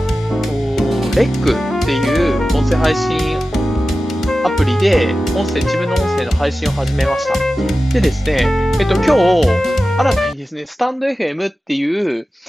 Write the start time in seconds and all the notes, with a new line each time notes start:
Already playing: A4
0.08 A1, kick, ride
0.30 A3 C4 D#4 F#4
0.43 hi-hat pedal, ride
0.77 A#1 G3 A#3 C4 D4 F4, kick, ride
0.90 snare
1.01 snare
1.12 C2, kick, hi-hat pedal, ride
1.34 ride
1.47 D2, kick, ride
1.51 D4
1.71 F4
1.81 A#1 A#4, kick, hi-hat pedal, ride
2.03 D5, snare, ride
2.15 F#1 G#3 A#3 C#4 E4 F#4, kick, ride
2.20 C#5
2.39 A#4
2.49 G#1 G#4, kick, hi-hat pedal, ride
2.71 F#4, ride
2.84 A#1, kick, ride
3.19 F#1, kick, hi-hat pedal, ride
3.41 ride
3.52 G#1 G#3 A#3 C4 D#4 G4, kick, ride
3.75 muted upright bass stroke, kick
3.88 F2, kick, hi-hat pedal, ride
4.10 ride
4.23 D#2, kick, ride
4.27 C5
4.47 A#4
4.57 G2, kick, hi-hat pedal, ride
4.63 G#4
4.80 ride
4.92 F2 G#3 B3 D#4 F4 G4, kick, ride
5.27 D#2, kick, hi-hat pedal, ride
5.48 ride
5.61 A#2, kick, ride
5.66 C5
5.87 A#4
5.96 F2, kick, hi-hat pedal, ride
6.01 G#4
6.18 ride
6.31 D#2, kick, ride
6.65 C#2, kick, hi-hat pedal, ride
6.87 ride
7.00 D#2, kick, ride
7.04 C#5
7.25 C5
7.34 C#2, kick, hi-hat pedal, ride
7.40 C5
7.57 G3 C4 D4 D#4 A#4
7.69 C2, kick, ride
7.91 ride
8.03 G1, kick, hi-hat pedal, ride
8.25 ride
8.38 F1, kick, ride
8.44 A4
8.73 A1, kick, hi-hat pedal, ride
8.78 G4
8.94 G3 C4 D4 F4 A4 A#4, ride
9.08 A#1, kick, ride
9.12 A#4
9.42 F2, kick, hi-hat pedal, ride
9.47 C5
9.63 muted upright bass stroke, snare, ride
9.77 G2, kick, ride
9.82 A#4
10.02 C5
10.11 D2, kick, hi-hat pedal, ride
10.16 D5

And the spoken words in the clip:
と、レックっていう音声配信アプリで、音声、自分の音声の配信を始めました。でですね、えっと、今日、新たにですね、スタンド FM っていう、